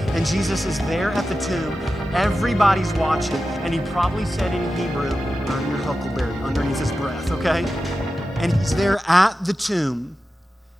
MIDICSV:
0, 0, Header, 1, 5, 480
1, 0, Start_track
1, 0, Key_signature, -4, "major"
1, 0, Tempo, 719424
1, 54, Time_signature, 6, 3, 24, 8
1, 5969, End_track
2, 0, Start_track
2, 0, Title_t, "Grand piano"
2, 0, Program_c, 0, 0
2, 0, Control_c, 0, 64, 127
2, 0, Note_on_c, 0, 70, 55
2, 0, Note_on_c, 0, 75, 61
2, 39, Note_on_c, 0, 56, 80
2, 43, Note_on_c, 0, 60, 70
2, 45, Note_on_c, 0, 44, 62
2, 45, Note_on_c, 0, 63, 70
2, 49, Note_on_c, 0, 67, 71
2, 51, Note_on_c, 0, 68, 86
2, 61, Control_c, 0, 64, 0
2, 160, Note_off_c, 0, 75, 0
2, 161, Note_off_c, 0, 70, 0
2, 169, Control_c, 0, 64, 127
2, 546, Note_off_c, 0, 56, 0
2, 548, Note_off_c, 0, 60, 0
2, 549, Note_off_c, 0, 63, 0
2, 551, Note_off_c, 0, 67, 0
2, 552, Note_off_c, 0, 68, 0
2, 743, Note_off_c, 0, 44, 0
2, 763, Note_on_c, 0, 58, 70
2, 765, Note_on_c, 0, 60, 67
2, 767, Note_on_c, 0, 48, 64
2, 769, Note_on_c, 0, 61, 47
2, 769, Note_on_c, 0, 67, 63
2, 772, Note_on_c, 0, 70, 72
2, 783, Control_c, 0, 64, 0
2, 810, Note_on_c, 0, 64, 59
2, 815, Note_off_c, 0, 61, 0
2, 908, Control_c, 0, 64, 127
2, 1268, Note_off_c, 0, 58, 0
2, 1269, Note_off_c, 0, 60, 0
2, 1271, Note_off_c, 0, 67, 0
2, 1272, Note_off_c, 0, 70, 0
2, 1291, Note_off_c, 0, 64, 0
2, 1465, Note_off_c, 0, 48, 0
2, 1483, Note_on_c, 0, 60, 78
2, 1485, Note_on_c, 0, 63, 77
2, 1486, Note_on_c, 0, 65, 73
2, 1489, Note_on_c, 0, 44, 67
2, 1491, Note_on_c, 0, 68, 70
2, 1493, Note_on_c, 0, 72, 89
2, 1504, Control_c, 0, 64, 0
2, 1602, Control_c, 0, 64, 127
2, 1988, Note_off_c, 0, 60, 0
2, 1989, Note_off_c, 0, 63, 0
2, 1989, Note_off_c, 0, 65, 0
2, 1992, Note_off_c, 0, 68, 0
2, 1993, Note_off_c, 0, 72, 0
2, 2185, Note_off_c, 0, 44, 0
2, 2208, Note_on_c, 0, 60, 68
2, 2209, Note_on_c, 0, 63, 61
2, 2215, Note_on_c, 0, 65, 64
2, 2216, Note_on_c, 0, 68, 66
2, 2220, Note_on_c, 0, 72, 75
2, 2710, Note_off_c, 0, 60, 0
2, 2710, Note_off_c, 0, 63, 0
2, 2714, Note_off_c, 0, 65, 0
2, 2714, Note_off_c, 0, 68, 0
2, 2716, Note_off_c, 0, 72, 0
2, 2930, Note_on_c, 0, 58, 80
2, 2931, Note_on_c, 0, 62, 75
2, 2933, Note_on_c, 0, 65, 78
2, 2935, Note_on_c, 0, 68, 75
2, 2936, Note_on_c, 0, 46, 67
2, 2943, Control_c, 0, 64, 0
2, 2943, Note_on_c, 0, 70, 89
2, 3046, Control_c, 0, 64, 127
2, 3431, Note_off_c, 0, 58, 0
2, 3431, Note_off_c, 0, 62, 0
2, 3432, Note_off_c, 0, 65, 0
2, 3433, Note_off_c, 0, 68, 0
2, 3437, Note_off_c, 0, 70, 0
2, 3629, Note_off_c, 0, 46, 0
2, 3646, Note_on_c, 0, 58, 67
2, 3651, Note_on_c, 0, 62, 66
2, 3653, Note_on_c, 0, 65, 63
2, 3657, Note_on_c, 0, 68, 62
2, 3658, Note_on_c, 0, 72, 80
2, 4148, Note_off_c, 0, 58, 0
2, 4151, Note_off_c, 0, 62, 0
2, 4152, Note_off_c, 0, 65, 0
2, 4154, Note_off_c, 0, 68, 0
2, 4155, Note_off_c, 0, 72, 0
2, 4369, Note_on_c, 0, 58, 80
2, 4371, Note_on_c, 0, 61, 75
2, 4375, Note_on_c, 0, 51, 62
2, 4376, Note_on_c, 0, 63, 70
2, 4376, Note_on_c, 0, 67, 69
2, 4381, Note_on_c, 0, 70, 87
2, 4383, Control_c, 0, 64, 0
2, 4499, Control_c, 0, 64, 127
2, 4870, Note_off_c, 0, 58, 0
2, 4871, Note_off_c, 0, 61, 0
2, 4873, Note_off_c, 0, 63, 0
2, 4873, Note_off_c, 0, 67, 0
2, 4876, Note_off_c, 0, 70, 0
2, 5067, Note_off_c, 0, 51, 0
2, 5083, Note_on_c, 0, 58, 66
2, 5086, Note_on_c, 0, 61, 61
2, 5088, Note_on_c, 0, 64, 62
2, 5090, Note_on_c, 0, 66, 57
2, 5095, Note_on_c, 0, 70, 77
2, 5102, Control_c, 0, 64, 0
2, 5226, Control_c, 0, 64, 127
2, 5587, Note_off_c, 0, 58, 0
2, 5588, Note_off_c, 0, 61, 0
2, 5589, Note_off_c, 0, 64, 0
2, 5590, Note_off_c, 0, 66, 0
2, 5593, Note_off_c, 0, 70, 0
2, 5807, Note_on_c, 0, 58, 80
2, 5807, Note_on_c, 0, 59, 72
2, 5812, Note_on_c, 0, 63, 74
2, 5814, Note_on_c, 0, 47, 61
2, 5814, Note_on_c, 0, 66, 69
2, 5817, Note_on_c, 0, 70, 90
2, 5821, Control_c, 0, 64, 0
2, 5937, Control_c, 0, 64, 127
2, 5969, Note_off_c, 0, 47, 0
2, 5969, Note_off_c, 0, 58, 0
2, 5969, Note_off_c, 0, 59, 0
2, 5969, Note_off_c, 0, 63, 0
2, 5969, Note_off_c, 0, 66, 0
2, 5969, Note_off_c, 0, 70, 0
2, 5969, End_track
3, 0, Start_track
3, 0, Title_t, "Tonewheel organ"
3, 0, Program_c, 1, 16
3, 0, Note_on_c, 1, 67, 74
3, 48, Note_on_c, 1, 56, 56
3, 49, Note_on_c, 1, 58, 52
3, 51, Note_on_c, 1, 63, 63
3, 56, Note_on_c, 1, 60, 62
3, 65, Note_on_c, 1, 68, 81
3, 80, Note_off_c, 1, 67, 0
3, 745, Note_off_c, 1, 56, 0
3, 745, Note_off_c, 1, 58, 0
3, 747, Note_off_c, 1, 63, 0
3, 749, Note_off_c, 1, 60, 0
3, 771, Note_on_c, 1, 55, 56
3, 775, Note_on_c, 1, 58, 51
3, 779, Note_on_c, 1, 67, 60
3, 780, Note_on_c, 1, 64, 61
3, 790, Note_on_c, 1, 70, 89
3, 802, Note_off_c, 1, 68, 0
3, 1466, Note_off_c, 1, 55, 0
3, 1469, Note_off_c, 1, 58, 0
3, 1470, Note_off_c, 1, 67, 0
3, 1473, Note_off_c, 1, 64, 0
3, 1490, Note_on_c, 1, 56, 54
3, 1495, Note_on_c, 1, 53, 59
3, 1499, Note_on_c, 1, 65, 68
3, 1500, Note_on_c, 1, 63, 68
3, 1504, Note_on_c, 1, 72, 102
3, 1524, Note_off_c, 1, 70, 0
3, 2190, Note_off_c, 1, 65, 0
3, 2206, Note_off_c, 1, 56, 0
3, 2212, Note_off_c, 1, 63, 0
3, 2214, Note_on_c, 1, 56, 46
3, 2215, Note_on_c, 1, 51, 52
3, 2220, Note_on_c, 1, 63, 56
3, 2225, Note_on_c, 1, 60, 61
3, 2225, Note_on_c, 1, 67, 84
3, 2241, Note_off_c, 1, 72, 0
3, 2430, Note_off_c, 1, 56, 0
3, 2431, Note_off_c, 1, 51, 0
3, 2908, Note_off_c, 1, 53, 0
3, 2912, Note_off_c, 1, 63, 0
3, 2913, Note_off_c, 1, 60, 0
3, 2930, Note_on_c, 1, 56, 62
3, 2940, Note_on_c, 1, 60, 52
3, 2940, Note_on_c, 1, 62, 64
3, 2944, Note_on_c, 1, 65, 73
3, 2945, Note_on_c, 1, 68, 94
3, 2961, Note_off_c, 1, 67, 0
3, 3632, Note_off_c, 1, 65, 0
3, 3648, Note_off_c, 1, 60, 0
3, 3649, Note_off_c, 1, 56, 0
3, 3649, Note_off_c, 1, 62, 0
3, 3656, Note_on_c, 1, 60, 45
3, 3657, Note_on_c, 1, 56, 49
3, 3657, Note_on_c, 1, 62, 69
3, 3659, Note_on_c, 1, 65, 67
3, 3663, Note_on_c, 1, 70, 95
3, 3681, Note_off_c, 1, 68, 0
3, 3871, Note_off_c, 1, 56, 0
3, 3871, Note_off_c, 1, 60, 0
3, 3873, Note_off_c, 1, 62, 0
3, 4349, Note_off_c, 1, 65, 0
3, 4352, Note_off_c, 1, 70, 0
3, 4369, Note_on_c, 1, 55, 58
3, 4374, Note_on_c, 1, 61, 51
3, 4377, Note_on_c, 1, 65, 67
3, 4378, Note_on_c, 1, 67, 70
3, 4378, Note_on_c, 1, 72, 97
3, 4690, Note_off_c, 1, 55, 0
3, 4693, Note_off_c, 1, 61, 0
3, 4694, Note_off_c, 1, 65, 0
3, 4829, Note_off_c, 1, 72, 0
3, 4849, Note_on_c, 1, 72, 90
3, 4958, Note_off_c, 1, 72, 0
3, 5069, Note_off_c, 1, 67, 0
3, 5090, Note_on_c, 1, 56, 55
3, 5095, Note_on_c, 1, 70, 86
3, 5096, Note_on_c, 1, 58, 49
3, 5102, Note_on_c, 1, 61, 63
3, 5103, Note_on_c, 1, 64, 65
3, 5411, Note_off_c, 1, 56, 0
3, 5414, Note_off_c, 1, 58, 0
3, 5418, Note_off_c, 1, 64, 0
3, 5791, Note_off_c, 1, 61, 0
3, 5796, Note_off_c, 1, 70, 0
3, 5799, Note_on_c, 1, 51, 57
3, 5804, Note_on_c, 1, 70, 52
3, 5806, Note_on_c, 1, 71, 100
3, 5808, Note_on_c, 1, 61, 60
3, 5808, Note_on_c, 1, 66, 69
3, 5809, Note_on_c, 1, 63, 73
3, 5969, Note_off_c, 1, 51, 0
3, 5969, Note_off_c, 1, 61, 0
3, 5969, Note_off_c, 1, 63, 0
3, 5969, Note_off_c, 1, 66, 0
3, 5969, Note_off_c, 1, 70, 0
3, 5969, Note_off_c, 1, 71, 0
3, 5969, End_track
4, 0, Start_track
4, 0, Title_t, "Slap bass"
4, 0, Program_c, 2, 36
4, 54, Note_on_c, 2, 32, 105
4, 508, Note_off_c, 2, 32, 0
4, 530, Note_on_c, 2, 34, 96
4, 753, Note_off_c, 2, 34, 0
4, 772, Note_on_c, 2, 36, 99
4, 1013, Note_on_c, 2, 29, 93
4, 1023, Note_off_c, 2, 36, 0
4, 1234, Note_off_c, 2, 29, 0
4, 1252, Note_on_c, 2, 31, 91
4, 1474, Note_off_c, 2, 31, 0
4, 1493, Note_on_c, 2, 32, 116
4, 1947, Note_off_c, 2, 32, 0
4, 1970, Note_on_c, 2, 34, 88
4, 2193, Note_off_c, 2, 34, 0
4, 2211, Note_on_c, 2, 36, 98
4, 2433, Note_off_c, 2, 36, 0
4, 2451, Note_on_c, 2, 31, 84
4, 2673, Note_off_c, 2, 31, 0
4, 2692, Note_on_c, 2, 32, 101
4, 2914, Note_off_c, 2, 32, 0
4, 2930, Note_on_c, 2, 34, 112
4, 3386, Note_off_c, 2, 34, 0
4, 3408, Note_on_c, 2, 36, 99
4, 3632, Note_off_c, 2, 36, 0
4, 3648, Note_on_c, 2, 38, 99
4, 3872, Note_off_c, 2, 38, 0
4, 3887, Note_on_c, 2, 36, 85
4, 4111, Note_off_c, 2, 36, 0
4, 4129, Note_on_c, 2, 38, 88
4, 4352, Note_off_c, 2, 38, 0
4, 4373, Note_on_c, 2, 39, 98
4, 4826, Note_off_c, 2, 39, 0
4, 4850, Note_on_c, 2, 41, 99
4, 5072, Note_off_c, 2, 41, 0
4, 5095, Note_on_c, 2, 30, 108
4, 5315, Note_off_c, 2, 30, 0
4, 5335, Note_on_c, 2, 30, 90
4, 5555, Note_off_c, 2, 30, 0
4, 5574, Note_on_c, 2, 32, 93
4, 5795, Note_off_c, 2, 32, 0
4, 5817, Note_on_c, 2, 35, 97
4, 5969, Note_off_c, 2, 35, 0
4, 5969, End_track
5, 0, Start_track
5, 0, Title_t, "Drums"
5, 53, Note_on_c, 9, 36, 96
5, 55, Note_on_c, 9, 49, 102
5, 120, Note_off_c, 9, 36, 0
5, 122, Note_off_c, 9, 49, 0
5, 300, Note_on_c, 9, 51, 34
5, 305, Note_on_c, 9, 38, 30
5, 367, Note_off_c, 9, 51, 0
5, 372, Note_off_c, 9, 38, 0
5, 531, Note_on_c, 9, 36, 94
5, 535, Note_on_c, 9, 51, 54
5, 598, Note_off_c, 9, 36, 0
5, 602, Note_off_c, 9, 51, 0
5, 769, Note_on_c, 9, 51, 67
5, 785, Note_on_c, 9, 38, 106
5, 835, Note_off_c, 9, 51, 0
5, 852, Note_off_c, 9, 38, 0
5, 1016, Note_on_c, 9, 51, 41
5, 1083, Note_off_c, 9, 51, 0
5, 1251, Note_on_c, 9, 36, 92
5, 1256, Note_on_c, 9, 51, 44
5, 1318, Note_off_c, 9, 36, 0
5, 1323, Note_off_c, 9, 51, 0
5, 1492, Note_on_c, 9, 51, 79
5, 1493, Note_on_c, 9, 36, 104
5, 1559, Note_off_c, 9, 36, 0
5, 1559, Note_off_c, 9, 51, 0
5, 1739, Note_on_c, 9, 51, 35
5, 1806, Note_off_c, 9, 51, 0
5, 1971, Note_on_c, 9, 36, 97
5, 1973, Note_on_c, 9, 51, 53
5, 2037, Note_off_c, 9, 36, 0
5, 2040, Note_off_c, 9, 51, 0
5, 2207, Note_on_c, 9, 51, 67
5, 2223, Note_on_c, 9, 38, 107
5, 2274, Note_off_c, 9, 51, 0
5, 2290, Note_off_c, 9, 38, 0
5, 2453, Note_on_c, 9, 51, 42
5, 2519, Note_off_c, 9, 51, 0
5, 2691, Note_on_c, 9, 36, 89
5, 2695, Note_on_c, 9, 51, 47
5, 2757, Note_off_c, 9, 36, 0
5, 2762, Note_off_c, 9, 51, 0
5, 2930, Note_on_c, 9, 51, 84
5, 2932, Note_on_c, 9, 36, 112
5, 2997, Note_off_c, 9, 51, 0
5, 2999, Note_off_c, 9, 36, 0
5, 3177, Note_on_c, 9, 51, 35
5, 3182, Note_on_c, 9, 38, 30
5, 3244, Note_off_c, 9, 51, 0
5, 3249, Note_off_c, 9, 38, 0
5, 3409, Note_on_c, 9, 36, 98
5, 3410, Note_on_c, 9, 51, 52
5, 3476, Note_off_c, 9, 36, 0
5, 3477, Note_off_c, 9, 51, 0
5, 3649, Note_on_c, 9, 51, 66
5, 3665, Note_on_c, 9, 38, 112
5, 3716, Note_off_c, 9, 51, 0
5, 3732, Note_off_c, 9, 38, 0
5, 3891, Note_on_c, 9, 51, 42
5, 3958, Note_off_c, 9, 51, 0
5, 4131, Note_on_c, 9, 36, 96
5, 4136, Note_on_c, 9, 51, 44
5, 4198, Note_off_c, 9, 36, 0
5, 4203, Note_off_c, 9, 51, 0
5, 4372, Note_on_c, 9, 51, 85
5, 4373, Note_on_c, 9, 36, 109
5, 4439, Note_off_c, 9, 36, 0
5, 4439, Note_off_c, 9, 51, 0
5, 4619, Note_on_c, 9, 51, 36
5, 4685, Note_off_c, 9, 51, 0
5, 4851, Note_on_c, 9, 36, 91
5, 4853, Note_on_c, 9, 51, 51
5, 4918, Note_off_c, 9, 36, 0
5, 4920, Note_off_c, 9, 51, 0
5, 5107, Note_on_c, 9, 38, 58
5, 5174, Note_off_c, 9, 38, 0
5, 5229, Note_on_c, 9, 38, 62
5, 5295, Note_off_c, 9, 38, 0
5, 5456, Note_on_c, 9, 47, 77
5, 5523, Note_off_c, 9, 47, 0
5, 5578, Note_on_c, 9, 45, 99
5, 5644, Note_off_c, 9, 45, 0
5, 5698, Note_on_c, 9, 43, 92
5, 5765, Note_off_c, 9, 43, 0
5, 5815, Note_on_c, 9, 36, 107
5, 5815, Note_on_c, 9, 51, 83
5, 5881, Note_off_c, 9, 51, 0
5, 5882, Note_off_c, 9, 36, 0
5, 5969, End_track
0, 0, End_of_file